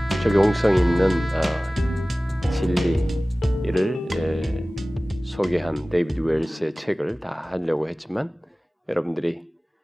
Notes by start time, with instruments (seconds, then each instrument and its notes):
Already playing: muted trumpet E4
0.09 fingered electric bass F#1, tine electric piano E3 A#3 D4 F#4, snare, closed hi-hat, maracas
0.30 high conga, maracas
0.43 fingered electric bass A#1, closed hi-hat, low conga, maracas
0.64 maracas
0.75 fingered electric bass B1, tine electric piano C#3 B3 C#4 A4, kick, closed hi-hat, maracas
0.83 tine electric piano D3
0.96 maracas
1.10 closed hi-hat, low conga, maracas
1.29 maracas
1.42 snare, closed hi-hat, maracas
1.64 maracas
1.76 fingered electric bass F#1, tine electric piano E3 B3 C4 G4, kick, closed hi-hat, low conga, maracas
1.96 maracas
2.10 fingered electric bass B1, closed hi-hat, maracas
2.29 high conga, maracas
2.42 fingered electric bass C2, tine electric piano E3 C4 D4 A#4, kick, closed hi-hat, maracas
2.63 high conga, maracas
2.76 fingered electric bass C2, tine electric piano D#3 C4 D4 A#4, snare, closed hi-hat, maracas
2.95 fingered electric bass G1, kick, high conga, maracas
3.09 fingered electric bass A#1, closed hi-hat, low conga, maracas
3.30 maracas
3.42 fingered electric bass B1, tine electric piano D3 A3 C#4 A4, kick, closed hi-hat
3.76 tine electric piano G#4, closed hi-hat
3.95 tine electric piano G4
4.10 fingered electric bass F1, tine electric piano G3 A3 D#4, cross-stick, closed hi-hat
4.43 tine electric piano E4, kick, closed hi-hat
4.76 fingered electric bass B1, tine electric piano F#3 G#3 D4, closed hi-hat
4.96 kick
5.10 kick, closed hi-hat
5.42 fingered electric bass F#1, tine electric piano E3 A#3 D4, cross-stick, closed hi-hat
5.76 fingered electric bass G#1, closed hi-hat
6.10 fingered electric bass B1, tine electric piano D3 A3 C#4, kick, closed hi-hat
6.43 closed hi-hat
6.76 cross-stick, closed hi-hat
7.09 kick, closed hi-hat
7.43 fingered electric bass B1, tine electric piano E3 B3 D4, closed hi-hat
7.76 kick, closed hi-hat
8.10 fingered electric bass C2, tine electric piano D#3 A#3 D4, cross-stick, closed hi-hat
8.43 fingered electric bass G1, closed hi-hat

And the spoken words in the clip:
적용성 있는 어, 진리를 소개한 데이비드 웰스의 책을 다 하려고 했지만 여러분들이